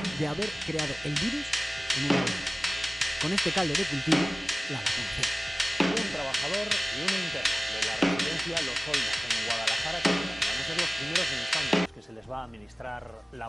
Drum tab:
RD |x-xxx-x-x-x-xxxx|xxxxx-x-x-x-x-x-|x-xxx-x-x-x-xxxx|xxxxx-x-x-x-x-x-|
SD |-----------o----|------o--------o|-----------o----|------o--------o|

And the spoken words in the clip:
de haber creado el virus en un laboratorio. Con este caldo de cultivo, la vacunación un trabajador y una interna de la residencia Los Olmos en Guadalajara capital. Van a ser los primeros en España los que se les va a administrar la